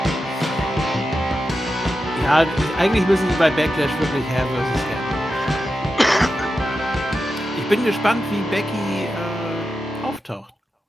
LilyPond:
<<
  \new Staff \with { instrumentName = "Transistor combo organ" } { \time 4/4 \key d \mixolydian \tempo 4 = 165 r1 | b'4. a'8 b'4 a'8 <fis' g'>8 | <cis' d'>8 <b d'>2. r8 | r8 g'8 d'8 g'8 a'8 c''8 g'8 r8 |
r8 <a' cis'' d''>8 <a' d''>8 <a' d''>8 <e'' g''>8 <e'' g''>8 <e'' g''>8 d''8 | r1 | r1 | }
  \new Staff \with { instrumentName = "Distorted electric guitar" } { \clef bass \time 4/4 \key d \mixolydian <c g c'>8 <c g c'>8 <c g c'>8 <c g c'>8 <c g c'>8 <c g c'>8 <c g c'>8 <c g c'>8 | <b, fis b>8 <b, fis b>8 <b, fis b>8 <b, fis b>8 <b, fis b>8 <b, fis b>8 <b, fis b>8 <b, fis b>8 | <b, fis b>8 <b, fis b>8 <b, fis b>8 <b, fis b>8 <b, fis b>8 <b, fis b>8 <b, fis b>8 <c g c'>8 | <c g c'>8 <c g c'>8 <c g c'>8 <c g c'>8 <c g c'>8 <c g c'>8 <c g c'>8 <c g c'>8 |
<c g c'>8 <c g c'>8 <c g c'>8 <c g c'>8 <c g c'>8 <c g c'>8 <c g c'>8 <d, a, d>8~ | <d, a, d>1~ | <d, a, d>1 | }
  \new DrumStaff \with { instrumentName = "Drums" } \drummode { \time 4/4 <cymc bd sn>4 <cymc sn>8 bd8 <bd sn>8 tommh8 toml8 tomfh8 | <cymc bd tomfh>8 tomfh8 <bd sn tomfh>8 tomfh8 <bd tomfh>8 tomfh8 <bd sn tomfh>8 tomfh8 | <bd tomfh>8 tomfh8 <bd sn tomfh>8 tomfh8 <bd tomfh>8 tomfh8 <bd sn tomfh>8 tomfh8 | <bd tomfh>8 tomfh8 <bd sn tomfh>8 tomfh8 <bd tomfh>8 tomfh8 <bd sn tomfh>8 tomfh8 |
<bd tomfh>8 tomfh8 <bd sn tomfh>8 tomfh8 <bd tomfh>8 tomfh8 <bd sn>8 <cymc bd>8 | r4 r4 r4 r4 | r4 r4 r4 r4 | }
>>